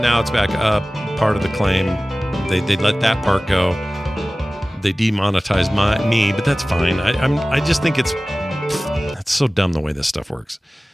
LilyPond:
<<
  \new Staff \with { instrumentName = "Clean electric guitar" } { \time 4/4 \key c \lydian \tempo 4 = 131 b'16 c''16 b'16 c''16 a'16 b'16 c''8 b'16 a'16 d''16 b'16 c''16 b'16 a'16 b'16 | e''8 b'8 c''16 g'16 a'16 g'16 a'8 b'16 a'16 d''16 c''16 a'16 d''16 | b'16 c''16 b'16 c''16 a'16 b'16 c''8 r2 | e''8 c''16 e''16 d''16 c''16 d''16 b'16 c''8 a'16 g'16 c''16 b'16 c''16 a'16 |
e''8 d''16 e''16 d''16 b'16 a'16 c''16 d''8 c''16 a'16 c''16 d''16 a'16 c''16 | }
  \new Staff \with { instrumentName = "Clean electric guitar" } { \time 4/4 \key c \lydian << { <d' g'>8 c'4. d'8 c'8 g'8 a'8 | e'8 c'4. e'8 c'8 b'8 a'8 | d'8 b4. r2 | r4 b8 e'8 b8 b'8 b8 r8 |
r8 c'8 fis'8 c'8 a'8 c'4 r8 | } \\ { d4 g4 a,4. c8~ | c4 g4 g,4. d8~ | d4 e8 d8 r2 | c8 g2. d8 |
fis2. fis8 d8 | } >> }
  \new Staff \with { instrumentName = "Fingered electric bass" } { \clef bass \time 4/4 \key c \lydian d,8. d,8 r16 d16 r16 d8. d,8 r16 c,16 r16 | c,8. c,8 r16 c16 r16 c8. c,8 r16 d,16 r16 | d,8. d,8 r16 d,16 r2 r16 | c,8 c,16 a,8 r8. c,16 c,16 e,16 r16 c,16 r16 d,8~ |
d,8 d,16 d8 r8. d,16 fis,16 d8 r16 d,8 r16 | }
  \new DrumStaff \with { instrumentName = "Drums" } \drummode { \time 4/4 hh16 hh16 hh16 <hh bd>16 <hh sn>16 hh16 <hh bd>16 hh16 hh16 hh16 hh16 hh16 <hh sn>16 hh16 <hho bd>16 <hh sn>16 | hh16 hh16 hh16 bd16 <hh sn>16 hh16 <hho sn>8 hh8 hh16 <hh bd>16 <hh sn>16 hh16 <hh bd>16 sn16 | hh16 hh16 hh16 <hh bd>16 <hh sn>16 hh16 <hh bd>16 <hh sn>16 <cymc bd>4 r4 | <cymc bd>16 hh16 hh16 <hh bd sn>16 <hh sn>16 hh16 hho16 hh16 hh8 hh16 <hh bd>16 <hh sn>16 hh16 <hh bd>16 hh16 |
hh8 hh16 <hh bd sn>16 <hh sn>16 hh16 <hh bd>16 hh16 hh16 hh16 hh8 <hh sn>8 <hho bd>8 | }
>>